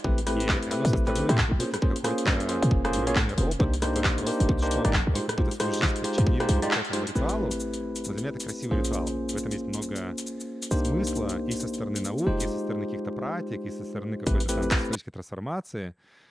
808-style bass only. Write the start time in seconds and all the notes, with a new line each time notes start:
0.04 A1
0.85 A2
0.93 A1
1.29 A2
1.51 A1
2.62 A#2
2.71 F1
2.93 A#1
3.29 C#2
3.38 F1
3.60 C2
4.40 G1
4.49 C2
4.85 G1
5.07 C2
6.18 F2
6.49 C2
7.16 A1
8.71 A#1
10.71 C2
12.27 F1
14.27 A1